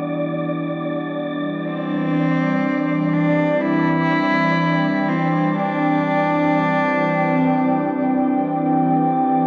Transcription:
Already playing: E3 G3 B3 D4 D5 F#5 D6
1.65 C4
2.66 G5
2.75 C4
3.13 D4
3.61 E4
5.08 C4
5.55 D4

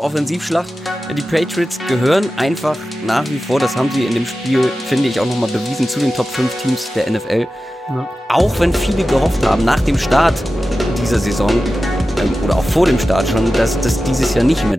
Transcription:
Already playing: A3 F#4 C#5 F#5, riser
0.17 A5, closed hi-hat
0.34 closed hi-hat
0.51 closed hi-hat
0.69 closed hi-hat
0.77 closed hi-hat
0.86 F#3 C#4 F#4, closed hi-hat
1.03 closed hi-hat
1.20 closed hi-hat
1.37 closed hi-hat
1.54 closed hi-hat
1.71 closed hi-hat
1.80 F#3 C#4 F#4
1.89 closed hi-hat
2.06 closed hi-hat
2.14 closed hi-hat
2.23 closed hi-hat
2.40 closed hi-hat
2.57 closed hi-hat
2.74 closed hi-hat
2.91 B4 F#5, closed hi-hat
3.09 closed hi-hat
3.26 closed hi-hat
3.43 closed hi-hat
3.51 closed hi-hat
3.60 F#3 C#4 F#4, closed hi-hat
3.77 closed hi-hat
3.94 closed hi-hat
4.11 closed hi-hat
4.29 closed hi-hat
4.46 closed hi-hat
4.54 F#3 C#4 F#4
4.63 closed hi-hat
4.80 closed hi-hat
4.89 closed hi-hat
4.97 closed hi-hat
5.14 closed hi-hat
5.31 closed hi-hat
5.49 closed hi-hat
5.66 A5, closed hi-hat
5.83 closed hi-hat
6.00 closed hi-hat
6.17 closed hi-hat
6.26 closed hi-hat
6.34 F#3 C#4 F#4, closed hi-hat
6.51 closed hi-hat
6.69 closed hi-hat
6.86 closed hi-hat
7.71 swell
8.40 F#1 A3 C#4 F#4 C#5, kick, closed hi-hat, ride, sub drop, cabasa
8.49 cabasa
8.57 closed hi-hat, ride, cabasa
8.74 snare, closed hi-hat, open hi-hat, cabasa
8.91 F#1, closed hi-hat, ride
9.00 snare, closed hi-hat
9.09 F#3 C#4 F#4, snare, closed hi-hat, ride, cabasa
9.17 snare
9.26 kick, closed hi-hat, ride
9.34 snare, cabasa
9.43 E1, snare, closed hi-hat, ride, cabasa
9.51 kick, snare, ride
9.60 closed hi-hat, ride
9.69 ride, cabasa
9.77 kick, closed hi-hat, ride, cabasa
9.86 snare, cabasa
9.94 kick, closed hi-hat, ride, cabasa
10.03 F#3 C#4 F#4, snare
10.11 snare, closed hi-hat, ride, cabasa
10.20 snare
10.29 F#1, kick, snare, closed hi-hat, ride
10.37 closed hi-hat, ride
10.46 closed hi-hat, ride, cabasa
10.63 snare, closed hi-hat, ride
10.71 snare, cabasa
10.80 F#1, snare, closed hi-hat, ride, cabasa
10.97 A1, snare, closed hi-hat, ride
11.06 snare, cabasa
11.14 F#1 A4, kick, closed hi-hat, ride, cabasa
11.23 cabasa
11.31 closed hi-hat, ride, cabasa
11.49 snare, closed hi-hat, open hi-hat, cabasa
11.66 F#1, snare, closed hi-hat, ride
11.74 snare, closed hi-hat
11.83 F#3 C#4 F#4, snare, closed hi-hat, ride, cabasa
11.91 snare
12.00 kick, closed hi-hat, ride
12.09 snare, cabasa
12.17 E1, snare, closed hi-hat, ride, cabasa
12.26 kick, snare, ride
12.34 closed hi-hat, ride
12.43 ride, cabasa
12.51 kick, closed hi-hat, ride, cabasa
12.60 snare, cabasa
12.69 kick, closed hi-hat, ride, cabasa
12.86 snare, closed hi-hat, ride, cabasa
13.03 kick, closed hi-hat, ride, cabasa
13.11 closed hi-hat
13.20 A1, closed hi-hat, ride, cabasa
13.29 snare
13.37 F#1, snare, closed hi-hat, ride
13.46 snare, cabasa
13.54 snare, closed hi-hat, ride, cabasa
13.71 snare, closed hi-hat, ride
13.80 snare, cabasa
13.89 F#1 C#5, kick, closed hi-hat, ride, cabasa
13.97 cabasa
14.06 closed hi-hat, ride, cabasa
14.23 snare, closed hi-hat, open hi-hat, cabasa
14.40 F#1, closed hi-hat, ride
14.49 snare, closed hi-hat
14.57 F#3 C#4 F#4, snare, closed hi-hat, ride, cabasa
14.66 snare

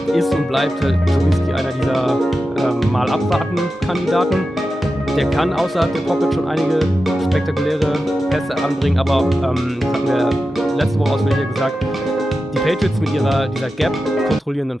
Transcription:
0.07 C#4 F#4 A#4, closed hi-hat
0.21 C#4 F#4 C#5, closed hi-hat
0.32 C#5, kick, closed hi-hat
0.56 C#4 F#4 A#4 D#5, cross-stick, closed hi-hat
0.64 D#5
0.70 D#5, closed hi-hat
0.79 F2 D#5, kick, closed hi-hat
0.87 D#5
0.95 F2 D#5
1.02 D#5
1.06 C#4 F4 G#4 D#5, cross-stick, closed hi-hat
1.16 F2 C#4 F4 A#4 D#5, closed hi-hat
1.24 D#5
1.32 D#5, kick, closed hi-hat
1.40 D#5
1.48 D#5
1.55 D#5, cross-stick, closed hi-hat
1.64 D#5
1.70 D#5, closed hi-hat
1.79 C#4 F4 A#4 D#5, kick, closed hi-hat
1.86 D#5
1.95 cross-stick
2.05 C#4 F4 G#4, closed hi-hat
2.18 C#4 F4 A#4, closed hi-hat
2.32 kick, closed hi-hat
2.56 C#4 F4 G#4, cross-stick, closed hi-hat
2.70 closed hi-hat
2.82 G#2, kick, closed hi-hat
2.95 G#2
3.06 C4 D#4 G#4, cross-stick, closed hi-hat
3.19 G#2 C4 D#4 G#4, closed hi-hat
3.32 C#5, kick, closed hi-hat
3.57 C5, cross-stick, closed hi-hat
3.70 closed hi-hat
3.81 C4 D#4 G#4, kick, closed hi-hat
3.95 cross-stick
4.06 C4 D#4 G#4 A#4, closed hi-hat
4.19 C4 D#4 G#4, closed hi-hat
4.32 C#5, kick, closed hi-hat
4.56 C4 D#4 G#4 D#5, cross-stick, closed hi-hat
4.63 D#5
4.70 D#5, closed hi-hat
4.78 D#5
4.82 C#2 D#5, kick, closed hi-hat
4.94 C#2 D#5
5.00 D#5
5.06 C#4 F4 G#4 D#5, cross-stick, closed hi-hat
5.17 C#2 C#4 F4 A#4 D#5, closed hi-hat
5.25 D#5
5.32 D#5, kick, closed hi-hat
5.41 D#5
5.49 D#5
5.57 D#5, cross-stick, closed hi-hat
5.64 D#5
5.70 D#5, closed hi-hat
5.80 C#4 F4 A#4 D#5, kick, closed hi-hat
5.89 D#5
5.95 cross-stick
6.05 C#4 F4 G#4, closed hi-hat
6.19 C#4 F4 G#4, closed hi-hat
6.32 kick, closed hi-hat
6.56 C#4 F4 G#4, cross-stick, closed hi-hat
6.70 closed hi-hat
6.81 F#2, kick, closed hi-hat
6.95 F#2
7.06 C#4 F#4 A#4, cross-stick, closed hi-hat
7.19 F#2 C#4 F#4 A#4, closed hi-hat
7.31 C#5, kick, closed hi-hat
7.56 C5, cross-stick, closed hi-hat
7.70 closed hi-hat
7.81 C#4 F#4 A#4, kick, closed hi-hat
7.95 cross-stick
8.06 C#4 F#4 A#4, closed hi-hat
8.19 C#4 F#4 A#4, closed hi-hat
8.31 C#5, kick, closed hi-hat
8.56 C#4 F#4 A#4 D#5, cross-stick, closed hi-hat
8.70 closed hi-hat
8.82 F2, kick, closed hi-hat
8.95 F2
9.05 C#4 F4 G#4, cross-stick, closed hi-hat
9.18 F2 C#4 F4 G#4, closed hi-hat
9.32 kick, closed hi-hat
9.56 cross-stick, closed hi-hat
9.69 closed hi-hat
9.81 C#4 F4 G#4, kick, closed hi-hat
9.94 cross-stick
10.06 C#4 F4 G#4, closed hi-hat
10.19 C#4 F4 G#4, closed hi-hat
10.31 kick, closed hi-hat
10.56 C#4 F4 A#4, cross-stick, closed hi-hat
10.69 closed hi-hat
10.80 G#2, kick, closed hi-hat
10.95 G#2
11.06 C4 D#4 G#4, cross-stick, closed hi-hat
11.19 G#2 C4 D#4 G#4, closed hi-hat
11.31 C#5, kick, closed hi-hat
11.56 C5, cross-stick, closed hi-hat
11.65 C5, closed hi-hat
11.74 C5
11.80 C4 D#4 G#4 C5, kick, closed hi-hat
11.87 C5
11.95 C5, cross-stick
12.02 C4 D#4 C5
12.07 G#4 C5, closed hi-hat
12.18 C4 D#4 G#4 C5, closed hi-hat
12.32 kick, closed hi-hat
12.56 C4 D#4 G#4 C5, cross-stick, closed hi-hat
12.70 closed hi-hat
12.81 G#2, kick, closed hi-hat
12.95 G#2
13.06 C4 D#4 G#4, cross-stick, closed hi-hat
13.19 G#2 C4 D#4 G#4, closed hi-hat
13.31 kick, closed hi-hat
13.56 cross-stick, closed hi-hat
13.69 closed hi-hat
13.81 C4 D#4 G#4, kick, closed hi-hat
13.94 cross-stick
14.05 C4 D#4 G#4 C5, closed hi-hat
14.17 C4 D#4 F#4 C5 D#5, closed hi-hat
14.31 kick, snare

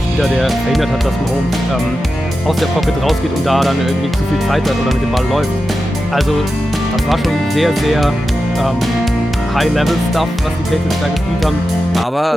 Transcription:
Already playing: A#1 A#2 F3
0.23 A#3, closed hi-hat
0.49 A#3 F4, snare, closed hi-hat
0.75 A#1 D4, kick, closed hi-hat
1.00 A#1 G3 A#3, kick, closed hi-hat
1.27 D3 F3, closed hi-hat
1.52 A#3, snare, closed hi-hat
1.79 F3 D4, closed hi-hat
2.05 F1 F2 D#3, kick, closed hi-hat
2.30 F3 A3, closed hi-hat
2.57 F4, snare, closed hi-hat
2.83 C2 G3 C4, kick, closed hi-hat
3.09 F2 F3 A3, kick, closed hi-hat
3.36 F3, closed hi-hat
3.62 F3 A3, snare, closed hi-hat
3.88 C4, closed hi-hat
4.13 G1 G2 G3, kick, closed hi-hat
4.39 A#3, closed hi-hat
4.65 A#3 G4, snare, closed hi-hat
4.91 G1 D4, kick, closed hi-hat
5.17 G1 G3 A#3, kick, closed hi-hat
5.43 F3 G3, closed hi-hat
5.69 snare, closed hi-hat
5.95 F3 D4, closed hi-hat
6.21 G1 G2 G3, kick, closed hi-hat
6.47 A3, closed hi-hat
6.73 G4, snare, closed hi-hat
6.98 D2 A#3 D4, kick, closed hi-hat
7.12 kick
7.24 G2 A#3 D4, kick, closed hi-hat
7.50 G3, closed hi-hat
7.76 C2 D3 A#3, snare, closed hi-hat
8.03 A#1 D4, kick, closed hi-hat
8.28 A#1 A#2 F3, kick, closed hi-hat
8.55 A#3, closed hi-hat
8.81 A#3 F4, snare, closed hi-hat
9.07 A#1 D4, kick, closed hi-hat
9.33 A#1 G3 A#3, kick, closed hi-hat
9.59 D3 F3, closed hi-hat
9.85 A#3, snare, closed hi-hat
10.12 F3 D4, closed hi-hat
10.39 F1 F2 D#3, kick, closed hi-hat
10.65 F3 A3, closed hi-hat
10.90 F4, snare, closed hi-hat
11.16 C2 G3 C4, kick, closed hi-hat
11.43 F2 F3 A3, kick, closed hi-hat
11.69 F3, closed hi-hat
11.95 D3 A3, snare, closed hi-hat

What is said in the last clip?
Spieler, der verhindert hat, dass Mahomes ähm, aus der Pocket rausgeht und da dann irgendwie zu viel Zeit hat oder mit dem Ball läuft. Also, das war schon sehr, sehr ähm, High-Level-Stuff, was die Patriots da gespielt haben. Aber